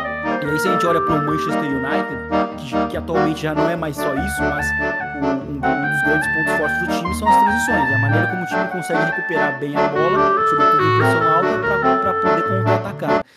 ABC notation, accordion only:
X:1
M:4/4
L:1/16
Q:1/4=145
K:none
V:1 name="Accordion"
z2 [G,_B,_E] z3 [G,B,E] z3 [G,B,E] z3 [G,B,E] z | z2 [G,_B,_E] z3 [G,B,E] z3 [G,B,E] z3 [G,B,^F] z | z2 [^F,A,D] z3 [F,A,D] z3 [F,A,D] z3 [F,A,D] z | z2 [^F,A,D] z3 [F,A,C] z3 [F,A,D] z3 [F,A,D] z |
z2 [G,_B,_E] z3 [G,B,C] z3 [G,B,E] z3 [G,B,E] z | z2 [^F,A,D] z3 [F,A,D] z3 [F,A,D] z3 [F,A,D] z | z2 [^F,A,D] z3 [F,A,D] z3 [F,A,C] z3 [F,A,D] z | z2 [^F,A,C] z3 [F,A,D] z3 [F,A,D] z3 [F,A,D] z |]